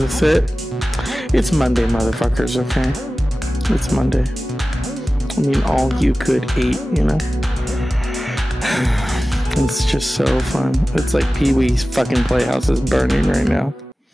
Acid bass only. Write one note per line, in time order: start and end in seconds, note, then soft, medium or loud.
0.01 0.13 B2 medium
0.11 0.18 D4 medium
0.24 0.28 B2 loud
0.35 0.46 B2 loud
0.71 0.80 B2 loud
0.95 1.07 B2 loud
1.06 1.20 D4 medium
1.18 1.27 B3 medium
1.29 1.40 D3 loud
1.42 1.48 B2 medium
1.76 1.87 B3 medium
1.89 2.02 B2 medium
2.00 2.07 D4 medium
2.13 2.17 B2 loud
2.24 2.34 B2 loud
2.60 2.69 B2 loud
2.84 2.96 B2 loud
2.94 3.09 D4 medium
3.07 3.16 B3 medium
3.18 3.29 D3 loud
3.31 3.37 B2 medium
3.65 3.76 B3 medium
3.79 3.90 B2 medium
3.89 3.96 D4 medium
4.02 4.06 B2 loud
4.13 4.23 B2 loud
4.49 4.58 B2 loud
4.73 4.85 B2 loud
4.84 4.98 D4 medium
4.96 5.05 B3 medium
5.07 5.18 D3 loud
5.20 5.26 B2 medium
5.54 5.62 B2 medium
5.67 5.73 B2 medium
5.78 5.85 B2 medium
5.91 6.00 B3 medium
6.02 6.12 B2 loud
6.38 6.47 B2 loud
6.62 6.74 B2 loud
6.72 6.87 D4 medium
6.85 6.94 B3 medium
6.96 7.07 D3 loud
7.09 7.15 B2 medium
7.43 7.54 B3 medium
7.56 7.68 B2 medium
7.67 7.74 D4 medium
7.80 7.83 B2 loud
7.91 8.01 B2 loud
8.27 8.36 B2 loud
8.51 8.63 B2 loud
8.61 8.76 D4 medium
8.74 8.83 B3 medium
8.85 8.96 D3 loud
8.98 9.04 B2 medium
9.33 9.43 B3 medium
9.45 9.58 B2 medium
9.56 9.63 D4 medium
9.69 9.73 B2 loud
9.80 9.90 B2 loud
10.16 10.25 B2 loud
10.40 10.52 B2 loud
10.51 10.65 D4 medium
10.63 10.72 B3 medium
10.74 10.85 D3 loud
10.87 10.93 B2 medium
11.21 11.32 B3 medium
11.34 11.46 B2 medium
11.45 11.52 D4 medium
11.58 11.62 B2 loud
11.69 11.79 B2 loud
12.05 12.14 B2 loud
12.29 12.41 B2 loud
12.40 12.54 D4 medium
12.53 12.61 B3 medium
12.63 12.74 D3 loud
12.76 12.82 B2 medium
13.00 13.06 B2 medium
13.10 13.25 D3 medium
13.23 13.27 B2 loud
13.34 13.41 B3 medium
13.47 13.56 B3 medium
13.58 13.68 B2 loud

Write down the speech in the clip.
this it? It's Monday, motherfuckers. Okay. It's Monday. I mean, all you could eat. You know. It's just so fun. It's like Pee Wee's fucking playhouse is burning right now,